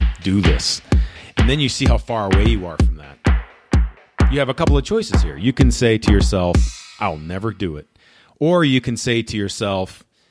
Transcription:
0.22 open hi-hat
0.45 kick, clap
0.69 open hi-hat
0.92 kick
1.16 open hi-hat
1.39 kick, clap
1.63 open hi-hat
1.86 kick
2.09 open hi-hat
2.33 kick, clap
2.46 kick
2.56 open hi-hat
2.80 kick
3.03 open hi-hat
3.26 kick, clap
3.50 open hi-hat
3.73 kick, clap
3.97 open hi-hat
4.20 kick, clap
4.44 open hi-hat
4.67 kick
4.91 open hi-hat
5.14 kick, clap
5.37 open hi-hat
5.61 kick
5.84 open hi-hat
6.07 kick, clap
6.21 kick
6.31 open hi-hat
6.55 kick, crash

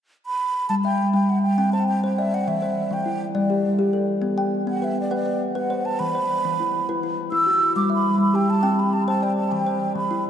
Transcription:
0.26 B5
0.69 G3 A5
0.85 E5 G5
1.13 G3 G5
1.30 F#5
1.43 G5
1.58 C4 G5
1.73 C5 A5
1.88 G5
2.04 C5 G5
2.18 D5 E5
2.34 F#5
2.48 E3 E5
2.62 C5
2.91 E3 G5
3.06 E4
3.35 G3 D5
3.50 G4
3.79 G4
3.93 A4
4.22 B3
4.38 G5
4.67 B3 F#5
4.82 B4 E5
5.00 D5
5.11 B4 D5 F#5
5.26 B4
5.55 B4 F#5
5.70 C5
5.85 A5
5.99 E3 B5
6.15 C5
6.45 E3
6.60 E4
6.89 E4 B4
7.03 E4
7.32 E4 E6
7.46 F#4
7.76 G3 D6
7.90 E5 B5
8.18 G3 B5
8.34 G4 G5
8.50 A5
8.63 C4 G5
8.79 B5
8.93 A5
9.07 C5 A5
9.22 D5 G5
9.36 A5
9.52 E3 G5
9.67 C5
9.96 E3 B5
10.11 E4

